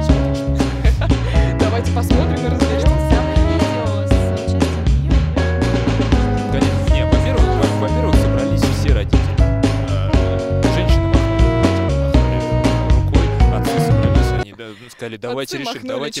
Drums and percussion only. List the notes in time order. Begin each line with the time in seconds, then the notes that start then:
0.09 kick, snare, closed hi-hat, tambourine
0.35 closed hi-hat, tambourine
0.60 snare, clap, closed hi-hat, tambourine
0.85 kick, closed hi-hat
1.10 kick, snare, closed hi-hat
1.36 kick, closed hi-hat, tambourine
1.60 snare, clap, closed hi-hat, tambourine
1.86 closed hi-hat, tambourine
2.10 kick, snare, closed hi-hat, tambourine
2.37 closed hi-hat, tambourine
2.61 snare, clap, closed hi-hat, tambourine
2.86 kick, closed hi-hat, tambourine
3.10 kick, snare, closed hi-hat, tambourine
3.36 kick, closed hi-hat, tambourine
3.49 snare
3.60 snare, clap, closed hi-hat, tambourine
3.86 closed hi-hat, tambourine
4.11 kick, snare, closed hi-hat, tambourine
4.37 closed hi-hat, tambourine
4.61 snare, clap, closed hi-hat, tambourine
4.87 kick, closed hi-hat, tambourine
5.11 kick, snare, tambourine
5.36 snare, tambourine
5.62 snare, clap, tambourine
5.74 snare
5.87 snare, tambourine
5.99 snare
6.12 kick, snare, closed hi-hat, tambourine
6.37 closed hi-hat, tambourine
6.61 snare, clap, closed hi-hat, tambourine
6.87 kick, closed hi-hat
7.12 kick, snare, closed hi-hat
7.37 kick, closed hi-hat, tambourine
7.50 snare
7.63 snare, clap, closed hi-hat, tambourine
7.88 closed hi-hat, tambourine
8.13 kick, snare, closed hi-hat, tambourine
8.39 closed hi-hat, tambourine
8.63 snare, clap, closed hi-hat, tambourine
8.88 kick, closed hi-hat
9.13 kick, snare, closed hi-hat
9.37 kick, closed hi-hat, tambourine
9.63 snare, clap, closed hi-hat, tambourine
9.88 closed hi-hat, tambourine
10.13 kick, snare, closed hi-hat, tambourine
10.39 closed hi-hat, tambourine
10.64 snare, clap, closed hi-hat, tambourine
10.89 kick, closed hi-hat, tambourine
11.14 kick, snare, closed hi-hat
11.39 kick, closed hi-hat, tambourine
11.64 snare, clap, closed hi-hat, tambourine
11.89 closed hi-hat, tambourine
12.14 kick, snare, closed hi-hat, tambourine
12.40 closed hi-hat, tambourine
12.64 snare, clap, closed hi-hat, tambourine
12.90 kick, closed hi-hat, tambourine
13.15 kick, snare, closed hi-hat, tambourine
13.40 kick, closed hi-hat, tambourine
13.66 snare, clap, tambourine
13.77 high tom
13.91 mid tom, tambourine
14.03 floor tom
14.15 kick, snare, closed hi-hat, tambourine